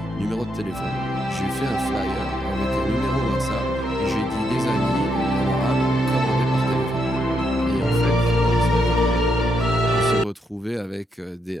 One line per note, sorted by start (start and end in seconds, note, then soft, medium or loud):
0.00 0.46 A1 medium
0.00 0.46 A2 medium
0.00 0.74 A2 soft
0.00 0.74 E3 soft
0.00 0.25 E3 soft
0.00 0.25 C4 medium
0.00 0.26 C4 soft
0.00 0.39 E4 soft
0.00 0.25 C6 soft
0.10 1.89 C4 soft
0.25 0.47 A3 soft
0.25 0.48 E4 soft
0.25 0.48 A5 soft
0.41 2.20 E4 soft
0.47 0.70 E3 soft
0.47 0.70 C4 soft
0.47 0.70 C6 soft
0.70 4.26 C2 medium
0.70 2.50 C3 medium
0.70 4.26 C3 medium
0.70 0.91 G3 medium
0.70 0.91 E4 medium
0.70 2.49 G4 medium
0.70 2.54 G5 medium
0.70 0.91 E6 soft
0.93 1.16 E3 soft
0.93 1.16 G4 soft
0.93 1.15 C6 medium
1.00 1.59 G3 soft
1.15 1.38 G3 soft
1.15 1.38 E4 soft
1.15 1.38 E6 soft
1.30 1.82 F3 soft
1.38 1.60 E3 soft
1.38 1.60 G4 soft
1.38 1.60 C6 medium
1.60 2.81 G3 soft
1.60 1.82 G3 medium
1.60 1.82 E4 medium
1.60 1.82 E6 soft
1.83 2.07 E3 soft
1.83 2.07 G4 soft
1.83 2.06 C6 soft
1.90 3.70 C4 soft
2.07 2.30 G3 medium
2.07 2.30 E4 medium
2.07 2.30 E6 medium
2.21 3.99 E4 medium
2.30 2.53 E3 soft
2.30 2.53 G4 medium
2.30 2.53 C6 soft
2.51 4.28 C3 medium
2.51 2.73 G3 medium
2.51 2.93 E4 medium
2.51 2.73 E4 medium
2.51 3.86 C5 medium
2.51 3.85 C6 medium
2.51 2.74 E6 medium
2.75 2.97 E3 medium
2.75 2.97 G4 medium
2.75 2.97 C6 soft
2.82 3.40 G3 soft
2.96 3.19 G3 medium
2.96 3.41 D4 medium
2.96 3.19 E4 medium
2.96 3.19 E6 soft
3.11 3.62 F3 soft
3.18 3.40 E3 medium
3.18 3.41 G4 soft
3.18 3.41 C6 medium
3.40 3.61 G3 medium
3.40 4.57 G3 medium
3.40 4.30 C4 medium
3.40 3.62 E4 medium
3.40 3.62 E6 medium
3.63 3.85 E3 medium
3.63 3.85 G4 medium
3.63 3.85 C6 medium
3.71 5.45 C4 soft
3.84 4.08 G3 medium
3.84 4.07 E4 medium
3.84 4.07 A#4 medium
3.84 4.08 A#5 medium
3.84 4.08 E6 medium
4.00 5.74 E4 medium
4.07 4.29 E3 medium
4.07 4.29 G4 soft
4.07 4.30 G4 medium
4.07 4.28 G5 medium
4.07 4.30 C6 medium
4.28 7.77 C2 medium
4.28 6.03 C3 medium
4.28 7.77 C3 medium
4.28 4.49 G3 medium
4.28 4.49 E4 medium
4.28 4.73 E4 medium
4.28 5.17 A4 medium
4.28 5.17 A5 medium
4.28 4.50 E6 medium
4.51 4.73 E3 medium
4.51 4.73 G4 medium
4.51 4.73 C6 medium
4.59 5.16 G3 medium
4.71 4.95 G3 medium
4.71 6.04 D4 medium
4.71 4.95 E4 medium
4.71 4.95 E6 medium
4.88 5.37 F3 medium
4.94 5.17 E3 medium
4.94 5.17 G4 medium
4.94 5.17 C6 medium
5.16 5.37 G3 medium
5.16 6.33 G3 medium
5.16 5.37 E4 medium
5.16 5.61 G4 medium
5.16 5.61 G5 medium
5.16 5.38 E6 medium
5.38 5.60 E3 medium
5.38 5.60 G4 medium
5.38 5.61 C6 medium
5.47 7.21 C4 medium
5.59 5.82 G3 medium
5.59 5.82 E4 medium
5.59 7.33 A4 loud
5.59 7.36 A5 medium
5.59 5.83 E6 medium
5.75 7.50 E4 medium
5.81 6.04 E3 medium
5.81 6.04 G4 medium
5.81 6.06 C6 medium
6.04 7.84 C3 medium
6.04 6.25 G3 medium
6.04 6.92 C4 medium
6.04 6.25 E4 medium
6.04 6.26 E6 medium
6.25 6.48 E3 medium
6.25 6.48 G4 medium
6.25 6.50 C6 medium
6.34 6.91 G3 medium
6.48 6.71 G3 medium
6.48 6.70 E4 medium
6.48 6.71 E6 medium
6.63 7.13 F3 medium
6.70 6.93 E3 medium
6.70 6.92 G4 medium
6.70 6.94 C6 medium
6.92 7.84 G3 medium
6.92 7.13 G3 medium
6.92 7.13 E4 medium
6.92 7.37 E4 medium
6.92 7.14 E6 medium
7.14 7.36 E3 medium
7.14 7.36 G4 medium
7.14 7.38 C6 medium
7.22 7.84 C4 medium
7.35 7.58 G3 medium
7.35 7.80 C4 medium
7.35 7.58 E4 medium
7.39 7.60 E6 medium
7.51 7.84 E4 medium
7.59 7.81 E3 medium
7.59 7.81 G4 medium
7.59 7.82 C6 medium
7.80 10.24 A#1 medium
7.80 9.60 A#2 medium
7.80 10.24 A#2 medium
7.80 8.01 D3 medium
7.80 8.23 D4 medium
7.80 9.57 A#4 loud
7.80 8.01 A#4 medium
7.80 9.62 A#5 loud
7.80 8.02 F6 medium
8.03 8.25 F3 medium
8.03 8.25 D5 medium
8.03 8.25 D6 medium
8.10 8.68 F3 medium
8.24 8.47 D3 medium
8.24 9.61 D4 medium
8.24 8.48 A#4 medium
8.24 8.47 F6 medium
8.40 8.90 E3 medium
8.47 8.70 F3 medium
8.47 8.69 D5 medium
8.47 8.70 D6 medium
8.69 8.90 D3 medium
8.69 9.91 F3 medium
8.69 8.90 A#4 medium
8.69 8.91 F6 medium
8.92 9.15 F3 medium
8.92 9.15 D5 medium
8.92 9.15 D6 medium
8.99 10.24 D4 medium
9.16 9.39 D3 medium
9.16 9.39 A#4 medium
9.16 9.39 F6 medium
9.39 9.62 F3 medium
9.39 9.62 D5 medium
9.39 9.62 D6 medium
9.61 10.24 A#2 medium
9.61 9.83 D3 medium
9.61 10.24 G4 medium
9.61 9.83 A#4 medium
9.61 10.24 E5 loud
9.61 10.24 E6 medium
9.61 9.83 F6 medium
9.85 10.08 F3 medium
9.85 10.08 D5 medium
9.85 10.08 D6 medium
9.92 10.24 F3 soft
10.08 10.24 D3 medium
10.08 10.24 A#4 medium
10.08 10.24 F6 medium